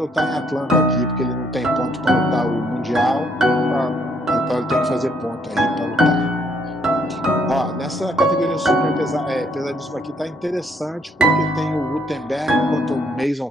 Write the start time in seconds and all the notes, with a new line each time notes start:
Already playing: B1 B3 B4 E5 E6
0.18 F#5 F#6
0.70 B1 D#5 D#6
1.65 E5 E6
2.07 F#3 F#5 F#6
2.95 G#5 G#6
3.41 B3 F#4 F#5 F#6
4.27 E5 E6
4.70 D#5 D#6
5.57 G#5 G#6
5.99 A#1 F#5 F#6
6.84 E5 E6
7.24 F#3 D#5 D#6
8.18 C#5 C#6
8.66 C#4 F#4 F#5 F#6
11.21 G#1 B5 B6
12.48 B3 D#4 G#5 G#6